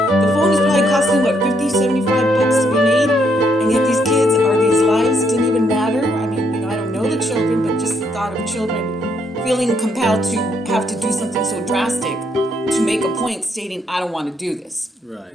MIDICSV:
0, 0, Header, 1, 5, 480
1, 0, Start_track
1, 0, Key_signature, 0, "minor"
1, 0, Tempo, 662983
1, 56, Time_signature, 6, 3, 24, 8
1, 9626, End_track
2, 0, Start_track
2, 0, Title_t, "Quena"
2, 0, Program_c, 0, 77
2, 61, Note_on_c, 0, 86, 88
2, 1256, Note_off_c, 0, 86, 0
2, 1487, Note_on_c, 0, 84, 90
2, 1971, Note_on_c, 0, 86, 90
2, 1981, Note_off_c, 0, 84, 0
2, 2203, Note_on_c, 0, 84, 81
2, 2214, Note_off_c, 0, 86, 0
2, 2687, Note_off_c, 0, 84, 0
2, 2693, Note_on_c, 0, 84, 80
2, 2915, Note_off_c, 0, 84, 0
2, 2931, Note_on_c, 0, 81, 81
2, 4101, Note_off_c, 0, 81, 0
2, 9626, End_track
3, 0, Start_track
3, 0, Title_t, "Charango"
3, 0, Program_c, 1, 24
3, 54, Note_on_c, 1, 79, 65
3, 57, Note_on_c, 1, 71, 66
3, 63, Note_on_c, 1, 74, 71
3, 63, Note_on_c, 1, 83, 66
3, 283, Note_off_c, 1, 79, 0
3, 288, Note_off_c, 1, 71, 0
3, 292, Note_off_c, 1, 74, 0
3, 292, Note_on_c, 1, 79, 62
3, 295, Note_off_c, 1, 83, 0
3, 297, Note_on_c, 1, 71, 62
3, 301, Note_on_c, 1, 74, 66
3, 304, Note_on_c, 1, 83, 66
3, 407, Note_off_c, 1, 83, 0
3, 413, Note_off_c, 1, 74, 0
3, 413, Note_off_c, 1, 79, 0
3, 416, Note_off_c, 1, 71, 0
3, 416, Note_on_c, 1, 83, 57
3, 422, Note_on_c, 1, 74, 47
3, 429, Note_on_c, 1, 71, 49
3, 532, Note_off_c, 1, 71, 0
3, 534, Note_off_c, 1, 74, 0
3, 535, Note_off_c, 1, 83, 0
3, 537, Note_on_c, 1, 67, 74
3, 541, Note_on_c, 1, 71, 72
3, 541, Note_on_c, 1, 79, 81
3, 543, Note_on_c, 1, 74, 81
3, 544, Note_on_c, 1, 83, 81
3, 769, Note_off_c, 1, 79, 0
3, 770, Note_off_c, 1, 71, 0
3, 775, Note_off_c, 1, 67, 0
3, 776, Note_off_c, 1, 74, 0
3, 778, Note_on_c, 1, 79, 70
3, 779, Note_off_c, 1, 83, 0
3, 779, Note_on_c, 1, 71, 74
3, 785, Note_on_c, 1, 74, 78
3, 790, Note_on_c, 1, 83, 77
3, 881, Note_off_c, 1, 83, 0
3, 889, Note_off_c, 1, 74, 0
3, 890, Note_on_c, 1, 83, 55
3, 894, Note_off_c, 1, 71, 0
3, 896, Note_off_c, 1, 79, 0
3, 898, Note_on_c, 1, 74, 51
3, 902, Note_on_c, 1, 71, 52
3, 1010, Note_off_c, 1, 71, 0
3, 1012, Note_off_c, 1, 83, 0
3, 1013, Note_off_c, 1, 74, 0
3, 1015, Note_on_c, 1, 79, 66
3, 1018, Note_on_c, 1, 71, 77
3, 1022, Note_on_c, 1, 74, 82
3, 1026, Note_on_c, 1, 83, 81
3, 1244, Note_off_c, 1, 79, 0
3, 1247, Note_off_c, 1, 71, 0
3, 1251, Note_off_c, 1, 74, 0
3, 1253, Note_on_c, 1, 79, 66
3, 1255, Note_off_c, 1, 83, 0
3, 1256, Note_on_c, 1, 71, 75
3, 1259, Note_on_c, 1, 74, 77
3, 1263, Note_on_c, 1, 83, 73
3, 1363, Note_off_c, 1, 83, 0
3, 1370, Note_off_c, 1, 74, 0
3, 1372, Note_on_c, 1, 83, 51
3, 1373, Note_off_c, 1, 79, 0
3, 1374, Note_off_c, 1, 71, 0
3, 1378, Note_on_c, 1, 74, 45
3, 1384, Note_on_c, 1, 71, 41
3, 1492, Note_off_c, 1, 83, 0
3, 1495, Note_off_c, 1, 74, 0
3, 1496, Note_on_c, 1, 72, 87
3, 1498, Note_off_c, 1, 71, 0
3, 1502, Note_on_c, 1, 69, 87
3, 1502, Note_on_c, 1, 76, 92
3, 1503, Note_on_c, 1, 64, 80
3, 1506, Note_on_c, 1, 81, 93
3, 1729, Note_off_c, 1, 76, 0
3, 1730, Note_off_c, 1, 64, 0
3, 1734, Note_off_c, 1, 69, 0
3, 1734, Note_off_c, 1, 72, 0
3, 1737, Note_on_c, 1, 76, 63
3, 1738, Note_on_c, 1, 64, 63
3, 1739, Note_off_c, 1, 81, 0
3, 1743, Note_on_c, 1, 69, 73
3, 1746, Note_on_c, 1, 81, 71
3, 1848, Note_off_c, 1, 81, 0
3, 1853, Note_off_c, 1, 69, 0
3, 1855, Note_off_c, 1, 64, 0
3, 1855, Note_off_c, 1, 76, 0
3, 1857, Note_on_c, 1, 81, 55
3, 1862, Note_on_c, 1, 69, 52
3, 1866, Note_on_c, 1, 64, 41
3, 1973, Note_off_c, 1, 64, 0
3, 1974, Note_off_c, 1, 69, 0
3, 1974, Note_off_c, 1, 81, 0
3, 1979, Note_on_c, 1, 76, 63
3, 1981, Note_on_c, 1, 64, 61
3, 1983, Note_on_c, 1, 69, 62
3, 1986, Note_on_c, 1, 81, 68
3, 2209, Note_off_c, 1, 76, 0
3, 2216, Note_off_c, 1, 64, 0
3, 2217, Note_off_c, 1, 69, 0
3, 2218, Note_on_c, 1, 76, 58
3, 2219, Note_off_c, 1, 81, 0
3, 2224, Note_on_c, 1, 64, 60
3, 2228, Note_on_c, 1, 69, 61
3, 2231, Note_on_c, 1, 81, 68
3, 2334, Note_off_c, 1, 76, 0
3, 2334, Note_off_c, 1, 81, 0
3, 2337, Note_off_c, 1, 64, 0
3, 2340, Note_off_c, 1, 69, 0
3, 2342, Note_on_c, 1, 81, 49
3, 2348, Note_on_c, 1, 69, 46
3, 2354, Note_on_c, 1, 64, 45
3, 2457, Note_off_c, 1, 81, 0
3, 2459, Note_off_c, 1, 69, 0
3, 2461, Note_off_c, 1, 64, 0
3, 2464, Note_on_c, 1, 72, 76
3, 2465, Note_on_c, 1, 76, 77
3, 2469, Note_on_c, 1, 64, 82
3, 2470, Note_on_c, 1, 69, 83
3, 2474, Note_on_c, 1, 81, 90
3, 2695, Note_off_c, 1, 64, 0
3, 2695, Note_off_c, 1, 76, 0
3, 2697, Note_off_c, 1, 72, 0
3, 2700, Note_off_c, 1, 69, 0
3, 2702, Note_off_c, 1, 81, 0
3, 2704, Note_on_c, 1, 64, 66
3, 2704, Note_on_c, 1, 76, 56
3, 2708, Note_on_c, 1, 69, 67
3, 2710, Note_on_c, 1, 81, 61
3, 2806, Note_off_c, 1, 81, 0
3, 2810, Note_off_c, 1, 69, 0
3, 2814, Note_on_c, 1, 81, 55
3, 2815, Note_off_c, 1, 64, 0
3, 2817, Note_off_c, 1, 76, 0
3, 2819, Note_on_c, 1, 69, 50
3, 2823, Note_on_c, 1, 64, 46
3, 2928, Note_off_c, 1, 64, 0
3, 2932, Note_off_c, 1, 69, 0
3, 2932, Note_off_c, 1, 81, 0
3, 2936, Note_on_c, 1, 76, 70
3, 2937, Note_on_c, 1, 64, 63
3, 2941, Note_on_c, 1, 69, 71
3, 2945, Note_on_c, 1, 81, 75
3, 3167, Note_off_c, 1, 76, 0
3, 3168, Note_off_c, 1, 64, 0
3, 3172, Note_off_c, 1, 69, 0
3, 3175, Note_on_c, 1, 76, 60
3, 3177, Note_on_c, 1, 64, 64
3, 3178, Note_off_c, 1, 81, 0
3, 3181, Note_on_c, 1, 69, 60
3, 3186, Note_on_c, 1, 81, 74
3, 3280, Note_off_c, 1, 81, 0
3, 3284, Note_off_c, 1, 69, 0
3, 3287, Note_off_c, 1, 64, 0
3, 3289, Note_on_c, 1, 81, 51
3, 3293, Note_off_c, 1, 76, 0
3, 3293, Note_on_c, 1, 69, 52
3, 3296, Note_on_c, 1, 64, 48
3, 3405, Note_off_c, 1, 64, 0
3, 3407, Note_off_c, 1, 69, 0
3, 3409, Note_off_c, 1, 81, 0
3, 3409, Note_on_c, 1, 72, 73
3, 3412, Note_on_c, 1, 76, 79
3, 3414, Note_on_c, 1, 64, 80
3, 3416, Note_on_c, 1, 69, 84
3, 3418, Note_on_c, 1, 81, 80
3, 3639, Note_off_c, 1, 76, 0
3, 3648, Note_off_c, 1, 64, 0
3, 3648, Note_off_c, 1, 69, 0
3, 3648, Note_on_c, 1, 76, 73
3, 3650, Note_off_c, 1, 72, 0
3, 3654, Note_off_c, 1, 81, 0
3, 3657, Note_on_c, 1, 64, 76
3, 3657, Note_on_c, 1, 69, 70
3, 3662, Note_on_c, 1, 81, 65
3, 3762, Note_off_c, 1, 81, 0
3, 3768, Note_off_c, 1, 69, 0
3, 3769, Note_off_c, 1, 76, 0
3, 3771, Note_on_c, 1, 81, 53
3, 3773, Note_off_c, 1, 64, 0
3, 3777, Note_on_c, 1, 69, 53
3, 3783, Note_on_c, 1, 64, 48
3, 3885, Note_off_c, 1, 64, 0
3, 3887, Note_off_c, 1, 69, 0
3, 3888, Note_on_c, 1, 76, 67
3, 3890, Note_off_c, 1, 81, 0
3, 3894, Note_on_c, 1, 64, 74
3, 3896, Note_on_c, 1, 69, 76
3, 3899, Note_on_c, 1, 81, 72
3, 4112, Note_off_c, 1, 76, 0
3, 4119, Note_off_c, 1, 64, 0
3, 4119, Note_off_c, 1, 69, 0
3, 4121, Note_off_c, 1, 81, 0
3, 4121, Note_on_c, 1, 76, 60
3, 4127, Note_on_c, 1, 64, 66
3, 4128, Note_on_c, 1, 69, 68
3, 4129, Note_on_c, 1, 81, 68
3, 4235, Note_off_c, 1, 81, 0
3, 4242, Note_off_c, 1, 69, 0
3, 4243, Note_on_c, 1, 81, 57
3, 4245, Note_off_c, 1, 64, 0
3, 4246, Note_off_c, 1, 76, 0
3, 4250, Note_on_c, 1, 69, 56
3, 4253, Note_on_c, 1, 64, 46
3, 4354, Note_off_c, 1, 64, 0
3, 4359, Note_off_c, 1, 69, 0
3, 4359, Note_off_c, 1, 81, 0
3, 4361, Note_on_c, 1, 72, 76
3, 4362, Note_on_c, 1, 64, 78
3, 4363, Note_on_c, 1, 76, 80
3, 4367, Note_on_c, 1, 81, 82
3, 4368, Note_on_c, 1, 69, 84
3, 4598, Note_off_c, 1, 76, 0
3, 4601, Note_off_c, 1, 64, 0
3, 4603, Note_off_c, 1, 69, 0
3, 4606, Note_off_c, 1, 72, 0
3, 4607, Note_on_c, 1, 76, 60
3, 4609, Note_off_c, 1, 81, 0
3, 4609, Note_on_c, 1, 64, 64
3, 4612, Note_on_c, 1, 69, 59
3, 4619, Note_on_c, 1, 81, 65
3, 4721, Note_off_c, 1, 81, 0
3, 4724, Note_off_c, 1, 69, 0
3, 4728, Note_off_c, 1, 64, 0
3, 4729, Note_off_c, 1, 76, 0
3, 4730, Note_on_c, 1, 81, 51
3, 4732, Note_on_c, 1, 69, 50
3, 4737, Note_on_c, 1, 64, 39
3, 4844, Note_off_c, 1, 64, 0
3, 4847, Note_off_c, 1, 69, 0
3, 4848, Note_on_c, 1, 76, 59
3, 4850, Note_off_c, 1, 81, 0
3, 4853, Note_on_c, 1, 64, 57
3, 4856, Note_on_c, 1, 69, 58
3, 4858, Note_on_c, 1, 81, 62
3, 5081, Note_off_c, 1, 76, 0
3, 5084, Note_off_c, 1, 64, 0
3, 5087, Note_off_c, 1, 69, 0
3, 5089, Note_off_c, 1, 81, 0
3, 5089, Note_on_c, 1, 76, 57
3, 5093, Note_on_c, 1, 64, 57
3, 5096, Note_on_c, 1, 69, 57
3, 5098, Note_on_c, 1, 81, 62
3, 5201, Note_off_c, 1, 81, 0
3, 5206, Note_off_c, 1, 69, 0
3, 5210, Note_off_c, 1, 76, 0
3, 5210, Note_on_c, 1, 81, 54
3, 5212, Note_off_c, 1, 64, 0
3, 5215, Note_on_c, 1, 69, 47
3, 5221, Note_on_c, 1, 64, 39
3, 5318, Note_off_c, 1, 64, 0
3, 5320, Note_off_c, 1, 69, 0
3, 5320, Note_off_c, 1, 81, 0
3, 5324, Note_on_c, 1, 72, 72
3, 5326, Note_on_c, 1, 76, 79
3, 5327, Note_on_c, 1, 64, 79
3, 5329, Note_on_c, 1, 69, 78
3, 5329, Note_on_c, 1, 81, 80
3, 5548, Note_off_c, 1, 76, 0
3, 5554, Note_off_c, 1, 64, 0
3, 5556, Note_off_c, 1, 69, 0
3, 5557, Note_on_c, 1, 76, 55
3, 5559, Note_off_c, 1, 81, 0
3, 5563, Note_on_c, 1, 64, 58
3, 5565, Note_on_c, 1, 69, 62
3, 5568, Note_off_c, 1, 72, 0
3, 5568, Note_on_c, 1, 81, 62
3, 5669, Note_off_c, 1, 81, 0
3, 5678, Note_off_c, 1, 69, 0
3, 5678, Note_on_c, 1, 81, 48
3, 5680, Note_off_c, 1, 64, 0
3, 5684, Note_off_c, 1, 76, 0
3, 5687, Note_on_c, 1, 69, 43
3, 5688, Note_on_c, 1, 64, 39
3, 5788, Note_off_c, 1, 69, 0
3, 5794, Note_off_c, 1, 64, 0
3, 5797, Note_on_c, 1, 69, 62
3, 5805, Note_off_c, 1, 81, 0
3, 5806, Note_on_c, 1, 72, 65
3, 5810, Note_on_c, 1, 77, 67
3, 6035, Note_off_c, 1, 69, 0
3, 6038, Note_off_c, 1, 72, 0
3, 6043, Note_off_c, 1, 77, 0
3, 6043, Note_on_c, 1, 69, 61
3, 6047, Note_on_c, 1, 72, 61
3, 6051, Note_on_c, 1, 77, 65
3, 6158, Note_off_c, 1, 77, 0
3, 6164, Note_off_c, 1, 72, 0
3, 6167, Note_on_c, 1, 77, 50
3, 6168, Note_off_c, 1, 69, 0
3, 6180, Note_on_c, 1, 72, 42
3, 6283, Note_off_c, 1, 72, 0
3, 6285, Note_off_c, 1, 77, 0
3, 6285, Note_on_c, 1, 69, 71
3, 6292, Note_on_c, 1, 72, 80
3, 6294, Note_on_c, 1, 77, 82
3, 6515, Note_off_c, 1, 69, 0
3, 6522, Note_off_c, 1, 72, 0
3, 6524, Note_on_c, 1, 69, 57
3, 6529, Note_off_c, 1, 77, 0
3, 6531, Note_on_c, 1, 72, 60
3, 6538, Note_on_c, 1, 77, 64
3, 6640, Note_off_c, 1, 77, 0
3, 6645, Note_off_c, 1, 72, 0
3, 6648, Note_off_c, 1, 69, 0
3, 6648, Note_on_c, 1, 77, 51
3, 6655, Note_on_c, 1, 72, 36
3, 6764, Note_off_c, 1, 72, 0
3, 6767, Note_on_c, 1, 69, 57
3, 6770, Note_off_c, 1, 77, 0
3, 6773, Note_on_c, 1, 72, 64
3, 6781, Note_on_c, 1, 77, 63
3, 7003, Note_off_c, 1, 69, 0
3, 7005, Note_off_c, 1, 72, 0
3, 7011, Note_on_c, 1, 69, 62
3, 7013, Note_off_c, 1, 77, 0
3, 7014, Note_on_c, 1, 72, 63
3, 7022, Note_on_c, 1, 77, 62
3, 7126, Note_off_c, 1, 77, 0
3, 7132, Note_off_c, 1, 72, 0
3, 7133, Note_off_c, 1, 69, 0
3, 7134, Note_on_c, 1, 77, 47
3, 7143, Note_on_c, 1, 72, 42
3, 7249, Note_off_c, 1, 72, 0
3, 7252, Note_off_c, 1, 77, 0
3, 7252, Note_on_c, 1, 67, 82
3, 7255, Note_on_c, 1, 79, 85
3, 7257, Note_on_c, 1, 71, 90
3, 7258, Note_on_c, 1, 74, 90
3, 7261, Note_on_c, 1, 83, 94
3, 7485, Note_off_c, 1, 79, 0
3, 7491, Note_off_c, 1, 71, 0
3, 7493, Note_off_c, 1, 67, 0
3, 7494, Note_off_c, 1, 74, 0
3, 7494, Note_on_c, 1, 79, 61
3, 7495, Note_off_c, 1, 83, 0
3, 7500, Note_on_c, 1, 71, 58
3, 7503, Note_on_c, 1, 74, 69
3, 7504, Note_on_c, 1, 83, 65
3, 7609, Note_off_c, 1, 83, 0
3, 7614, Note_off_c, 1, 74, 0
3, 7614, Note_off_c, 1, 79, 0
3, 7617, Note_off_c, 1, 71, 0
3, 7618, Note_on_c, 1, 83, 54
3, 7622, Note_on_c, 1, 74, 48
3, 7625, Note_on_c, 1, 71, 46
3, 7731, Note_off_c, 1, 71, 0
3, 7734, Note_off_c, 1, 74, 0
3, 7735, Note_on_c, 1, 79, 57
3, 7736, Note_off_c, 1, 83, 0
3, 7740, Note_on_c, 1, 71, 58
3, 7743, Note_on_c, 1, 74, 58
3, 7743, Note_on_c, 1, 83, 63
3, 7969, Note_off_c, 1, 79, 0
3, 7973, Note_off_c, 1, 71, 0
3, 7974, Note_off_c, 1, 74, 0
3, 7977, Note_on_c, 1, 79, 58
3, 7979, Note_off_c, 1, 83, 0
3, 7982, Note_on_c, 1, 71, 63
3, 7983, Note_on_c, 1, 74, 63
3, 7987, Note_on_c, 1, 83, 66
3, 8085, Note_off_c, 1, 83, 0
3, 8093, Note_off_c, 1, 74, 0
3, 8094, Note_on_c, 1, 83, 52
3, 8096, Note_off_c, 1, 79, 0
3, 8097, Note_off_c, 1, 71, 0
3, 8101, Note_on_c, 1, 74, 45
3, 8106, Note_on_c, 1, 71, 47
3, 8212, Note_off_c, 1, 71, 0
3, 8212, Note_off_c, 1, 74, 0
3, 8213, Note_off_c, 1, 83, 0
3, 8215, Note_on_c, 1, 67, 72
3, 8218, Note_on_c, 1, 79, 76
3, 8221, Note_on_c, 1, 71, 80
3, 8221, Note_on_c, 1, 74, 80
3, 8222, Note_on_c, 1, 83, 79
3, 8452, Note_off_c, 1, 79, 0
3, 8455, Note_off_c, 1, 67, 0
3, 8455, Note_off_c, 1, 71, 0
3, 8458, Note_off_c, 1, 74, 0
3, 8458, Note_off_c, 1, 83, 0
3, 8461, Note_on_c, 1, 79, 55
3, 8464, Note_on_c, 1, 71, 57
3, 8465, Note_on_c, 1, 74, 61
3, 8467, Note_on_c, 1, 83, 61
3, 8566, Note_off_c, 1, 83, 0
3, 8571, Note_off_c, 1, 74, 0
3, 8575, Note_on_c, 1, 83, 48
3, 8577, Note_off_c, 1, 71, 0
3, 8578, Note_off_c, 1, 79, 0
3, 8580, Note_on_c, 1, 74, 44
3, 8585, Note_on_c, 1, 71, 45
3, 8695, Note_off_c, 1, 83, 0
3, 8698, Note_off_c, 1, 71, 0
3, 8698, Note_off_c, 1, 74, 0
3, 8699, Note_on_c, 1, 79, 63
3, 8701, Note_on_c, 1, 64, 63
3, 8706, Note_on_c, 1, 76, 61
3, 8706, Note_on_c, 1, 84, 68
3, 8929, Note_off_c, 1, 79, 0
3, 8935, Note_off_c, 1, 64, 0
3, 8938, Note_off_c, 1, 76, 0
3, 8938, Note_on_c, 1, 79, 57
3, 8941, Note_off_c, 1, 84, 0
3, 8943, Note_on_c, 1, 64, 62
3, 8946, Note_on_c, 1, 76, 66
3, 8949, Note_on_c, 1, 84, 69
3, 9049, Note_off_c, 1, 84, 0
3, 9054, Note_off_c, 1, 76, 0
3, 9057, Note_off_c, 1, 79, 0
3, 9058, Note_on_c, 1, 84, 49
3, 9059, Note_off_c, 1, 64, 0
3, 9062, Note_on_c, 1, 76, 47
3, 9067, Note_on_c, 1, 64, 45
3, 9170, Note_off_c, 1, 76, 0
3, 9171, Note_off_c, 1, 84, 0
3, 9172, Note_off_c, 1, 64, 0
3, 9173, Note_on_c, 1, 67, 73
3, 9176, Note_on_c, 1, 79, 77
3, 9179, Note_on_c, 1, 76, 72
3, 9180, Note_on_c, 1, 84, 79
3, 9181, Note_on_c, 1, 64, 84
3, 9408, Note_off_c, 1, 79, 0
3, 9409, Note_off_c, 1, 64, 0
3, 9411, Note_off_c, 1, 76, 0
3, 9414, Note_off_c, 1, 67, 0
3, 9414, Note_off_c, 1, 84, 0
3, 9416, Note_on_c, 1, 79, 53
3, 9418, Note_on_c, 1, 64, 60
3, 9420, Note_on_c, 1, 76, 59
3, 9423, Note_on_c, 1, 84, 61
3, 9527, Note_off_c, 1, 84, 0
3, 9534, Note_off_c, 1, 76, 0
3, 9536, Note_off_c, 1, 79, 0
3, 9536, Note_on_c, 1, 84, 52
3, 9537, Note_off_c, 1, 64, 0
3, 9542, Note_on_c, 1, 76, 44
3, 9548, Note_on_c, 1, 64, 41
3, 9626, Note_off_c, 1, 64, 0
3, 9626, Note_off_c, 1, 76, 0
3, 9626, Note_off_c, 1, 84, 0
3, 9626, End_track
4, 0, Start_track
4, 0, Title_t, "Pan flute"
4, 0, Program_c, 2, 75
4, 0, Note_on_c, 2, 76, 92
4, 63, Note_on_c, 2, 74, 95
4, 74, Note_off_c, 2, 76, 0
4, 1257, Note_off_c, 2, 74, 0
4, 1504, Note_on_c, 2, 72, 108
4, 1984, Note_on_c, 2, 74, 103
4, 1994, Note_off_c, 2, 72, 0
4, 2218, Note_on_c, 2, 72, 100
4, 2229, Note_off_c, 2, 74, 0
4, 2694, Note_off_c, 2, 72, 0
4, 2701, Note_on_c, 2, 72, 95
4, 2919, Note_off_c, 2, 72, 0
4, 2944, Note_on_c, 2, 69, 92
4, 4108, Note_off_c, 2, 69, 0
4, 9626, End_track
5, 0, Start_track
5, 0, Title_t, "Nylon-string guitar"
5, 0, Program_c, 3, 24
5, 70, Note_on_c, 3, 43, 67
5, 307, Note_on_c, 3, 55, 60
5, 533, Note_off_c, 3, 55, 0
5, 550, Note_on_c, 3, 62, 56
5, 775, Note_off_c, 3, 62, 0
5, 784, Note_on_c, 3, 55, 57
5, 1012, Note_off_c, 3, 55, 0
5, 1025, Note_on_c, 3, 59, 58
5, 1250, Note_on_c, 3, 55, 54
5, 1252, Note_off_c, 3, 59, 0
5, 1471, Note_off_c, 3, 43, 0
5, 1484, Note_off_c, 3, 55, 0
5, 1494, Note_on_c, 3, 45, 69
5, 1727, Note_on_c, 3, 60, 58
5, 1962, Note_off_c, 3, 60, 0
5, 1966, Note_on_c, 3, 69, 58
5, 2201, Note_off_c, 3, 69, 0
5, 2205, Note_on_c, 3, 60, 57
5, 2441, Note_off_c, 3, 60, 0
5, 2444, Note_on_c, 3, 64, 56
5, 2680, Note_off_c, 3, 64, 0
5, 2685, Note_on_c, 3, 60, 56
5, 2902, Note_off_c, 3, 45, 0
5, 2920, Note_off_c, 3, 60, 0
5, 2930, Note_on_c, 3, 45, 64
5, 3170, Note_on_c, 3, 60, 57
5, 3400, Note_on_c, 3, 64, 58
5, 3403, Note_off_c, 3, 60, 0
5, 3638, Note_off_c, 3, 64, 0
5, 3645, Note_on_c, 3, 60, 58
5, 3880, Note_off_c, 3, 60, 0
5, 3896, Note_on_c, 3, 64, 56
5, 4126, Note_off_c, 3, 64, 0
5, 4129, Note_on_c, 3, 60, 55
5, 4341, Note_off_c, 3, 45, 0
5, 4362, Note_off_c, 3, 60, 0
5, 4373, Note_on_c, 3, 45, 58
5, 4613, Note_on_c, 3, 60, 48
5, 4844, Note_off_c, 3, 60, 0
5, 4851, Note_on_c, 3, 57, 48
5, 5084, Note_off_c, 3, 57, 0
5, 5091, Note_on_c, 3, 60, 46
5, 5324, Note_off_c, 3, 60, 0
5, 5339, Note_on_c, 3, 52, 45
5, 5568, Note_off_c, 3, 52, 0
5, 5583, Note_on_c, 3, 60, 50
5, 5784, Note_off_c, 3, 45, 0
5, 5810, Note_off_c, 3, 60, 0
5, 5822, Note_on_c, 3, 41, 57
5, 6065, Note_on_c, 3, 57, 48
5, 6292, Note_off_c, 3, 57, 0
5, 6306, Note_on_c, 3, 53, 49
5, 6533, Note_off_c, 3, 53, 0
5, 6542, Note_on_c, 3, 57, 51
5, 6771, Note_off_c, 3, 57, 0
5, 6784, Note_off_c, 3, 41, 0
5, 6786, Note_on_c, 3, 48, 49
5, 6789, Note_on_c, 3, 77, 62
5, 7004, Note_off_c, 3, 77, 0
5, 7013, Note_off_c, 3, 48, 0
5, 7019, Note_on_c, 3, 57, 50
5, 7023, Note_on_c, 3, 74, 58
5, 7242, Note_off_c, 3, 74, 0
5, 7250, Note_off_c, 3, 57, 0
5, 7258, Note_on_c, 3, 43, 59
5, 7496, Note_on_c, 3, 59, 46
5, 7728, Note_off_c, 3, 59, 0
5, 7732, Note_on_c, 3, 55, 46
5, 7966, Note_off_c, 3, 55, 0
5, 7982, Note_on_c, 3, 59, 47
5, 8211, Note_off_c, 3, 59, 0
5, 8221, Note_on_c, 3, 50, 44
5, 8451, Note_off_c, 3, 50, 0
5, 8454, Note_on_c, 3, 59, 50
5, 8668, Note_off_c, 3, 43, 0
5, 8687, Note_off_c, 3, 59, 0
5, 8698, Note_on_c, 3, 48, 59
5, 8940, Note_on_c, 3, 67, 49
5, 9166, Note_off_c, 3, 67, 0
5, 9169, Note_on_c, 3, 64, 50
5, 9405, Note_off_c, 3, 64, 0
5, 9414, Note_on_c, 3, 67, 47
5, 9626, Note_off_c, 3, 48, 0
5, 9626, Note_off_c, 3, 67, 0
5, 9626, End_track
0, 0, End_of_file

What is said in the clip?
The phone is probably Yeah. costing what 50, 75 bucks to be made, and yet these kids are these lives didn't even matter. I mean, you know, I don't know the children, but just the thought of children feeling compelled to have to do something so drastic to make a point stating, "I don't want to do this." Right.